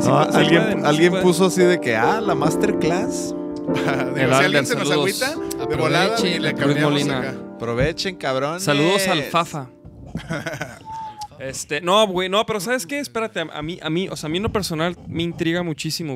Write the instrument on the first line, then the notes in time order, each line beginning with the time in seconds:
felt piano
Already playing: G3 A#3 D4 E4 A#4
0.33 G3 A#3 D4 E4 F#4
0.42 G4
1.60 A#4 D5
2.02 G4 A#4
2.25 E4 G4
2.43 F3 C4 D4 E4 A4
3.67 F3 C4 D4 E4 A4
5.35 E4 G4
5.59 F4 A4
5.99 A4 C5
6.17 G3 A#3 D4 E4 A#4
7.00 G3 A#3 D4 E4 G4
9.09 F3 C4 D4 E4 A4
10.34 F3 C4 D4 E4 A#4
10.43 C5